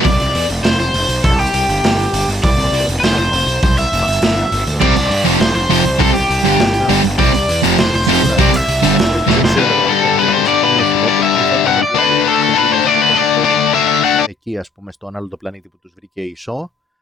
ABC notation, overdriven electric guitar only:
X:1
M:4/4
L:1/16
Q:1/4=202
K:C
V:1 name="Overdriven electric guitar"
d6 z2 c2 c6 | A2 G12 z2 | d6 z3/2 B/2 c2 c6 | c2 e12 z2 |
d6 z2 c2 c6 | A2 G12 z2 | d6 z2 c2 c6 | d2 e12 c2 |
[K:G] B4 A4 B2 c2 d2 B2 | d4 d2 e6 f2 d2 | B4 A2 A2 B2 c2 d2 B2 | d4 d4 e2 e2 f2 d2 |]